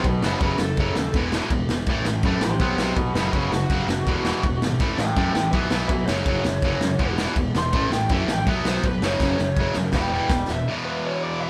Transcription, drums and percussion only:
0.04 kick loud
0.04 crash medium
0.23 snare loud
0.40 kick loud
0.40 crash medium
0.58 snare loud
0.77 kick loud
0.77 crash medium
0.96 snare loud
1.13 kick loud
1.13 crash medium
1.32 snare loud
1.50 kick loud
1.50 crash medium
1.69 snare loud
1.86 kick loud
1.86 crash medium
2.05 snare medium
2.23 kick loud
2.23 crash medium
2.41 snare loud
2.60 kick loud
2.60 crash medium
2.78 snare loud
2.96 kick loud
2.96 crash medium
3.15 snare loud
3.33 kick loud
3.33 crash medium
3.52 snare medium
3.70 kick loud
3.70 crash medium
3.89 snare medium
4.07 kick loud
4.07 crash medium
4.25 snare loud
4.43 kick loud
4.43 crash medium
4.62 snare loud
4.80 kick loud
4.80 crash medium
4.98 snare loud
5.16 kick loud
5.16 crash medium
5.35 snare loud
5.53 kick loud
5.53 crash medium
5.71 snare loud
5.89 kick loud
5.89 crash medium
6.08 snare loud
6.26 kick loud
6.26 crash medium
6.45 snare loud
6.62 kick loud
6.62 crash medium
6.81 snare loud
6.99 kick loud
6.99 crash medium
7.18 snare loud
7.36 kick loud
7.36 crash medium
7.55 snare loud
7.73 kick loud
7.73 crash medium
7.92 snare medium
8.09 kick loud
8.09 crash medium
8.28 snare loud
8.47 kick loud
8.47 crash medium
8.65 snare loud
8.83 kick loud
8.83 crash medium
9.02 snare loud
9.20 kick loud
9.20 snare medium
9.39 snare medium
9.57 kick loud
9.74 snare medium
9.92 kick loud
9.92 snare medium
10.29 kick loud
10.29 snare loud
10.48 snare medium

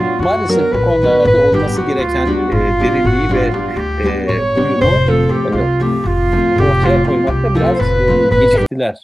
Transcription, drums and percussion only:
0.23 darbuka tek medium
0.36 darbuka tek soft
0.74 darbuka tek medium
0.74 darbuka dum medium
1.04 darbuka tek medium
1.27 darbuka dum medium
1.42 darbuka tek soft
1.54 darbuka tek medium
1.66 darbuka tek soft
1.76 darbuka tek medium
1.98 darbuka tek medium
2.29 darbuka tek medium
2.52 darbuka tek medium
2.52 darbuka dum medium
2.68 darbuka tek soft
2.81 darbuka tek medium
3.05 darbuka dum medium
3.18 darbuka tek soft
3.31 darbuka tek medium
3.43 darbuka tek soft
3.54 darbuka tek medium
3.66 darbuka tek soft
3.77 darbuka tek medium
3.91 darbuka tek soft
4.06 darbuka tek medium
4.29 darbuka tek medium
4.29 darbuka dum medium
4.58 darbuka tek medium
4.81 darbuka dum medium
4.95 darbuka tek soft
5.08 darbuka tek medium
5.19 darbuka tek soft
5.29 darbuka tek medium
5.52 darbuka tek medium
5.80 darbuka tek medium
6.04 darbuka tek medium
6.04 darbuka dum medium
6.33 darbuka tek medium
6.56 darbuka dum medium
6.70 darbuka tek soft
6.83 darbuka tek medium
6.94 darbuka tek soft
7.05 darbuka tek medium
7.27 darbuka tek medium
7.55 darbuka tek medium
7.80 darbuka tek medium
7.80 darbuka dum medium
7.95 darbuka tek soft
8.08 darbuka tek medium
8.31 darbuka dum loud
8.45 darbuka tek soft
8.57 darbuka tek medium

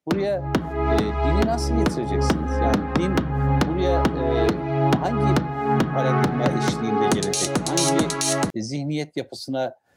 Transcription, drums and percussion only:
0.11 kick loud
0.55 kick loud
0.98 kick loud
1.42 kick loud
1.86 kick loud
2.30 kick loud
2.74 kick loud
2.96 kick medium
3.17 kick loud
3.61 kick loud
4.05 kick loud
4.49 kick loud
4.93 kick loud
5.36 kick loud
5.80 kick loud
6.24 kick loud
6.46 kick medium
6.68 kick loud
7.12 kick loud
7.12 closed hi-hat medium
7.23 closed hi-hat soft
7.34 open hi-hat medium
7.45 closed hi-hat soft
7.55 kick loud
7.55 closed hi-hat medium
7.66 closed hi-hat soft
7.77 open hi-hat medium
7.88 closed hi-hat soft
7.99 kick loud
7.99 closed hi-hat medium
8.10 closed hi-hat soft
8.21 open hi-hat medium
8.32 closed hi-hat soft
8.43 kick loud
8.43 closed hi-hat medium

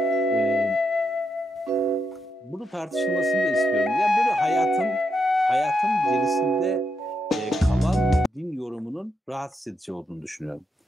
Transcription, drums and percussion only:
7.31 snare medium
7.51 snare medium
7.61 kick medium
7.61 closed hi-hat medium
7.81 closed hi-hat medium
7.92 closed hi-hat medium
8.12 kick medium
8.12 closed hi-hat medium

